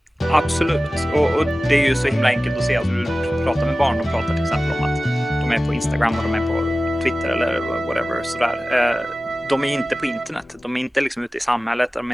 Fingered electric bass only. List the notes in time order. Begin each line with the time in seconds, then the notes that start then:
0.20 E1
0.44 E1
0.68 D2
0.92 E1
1.15 E1
1.40 E1
1.63 B1
1.87 B1
2.11 A2
2.36 B1
2.60 B1
2.84 F#2
3.08 E1
3.31 E1
3.55 D2
3.80 E1
4.04 E1
4.28 E2
4.53 D2
4.79 D2
5.05 B2
5.30 D2
5.57 D2
5.84 D2
6.11 E1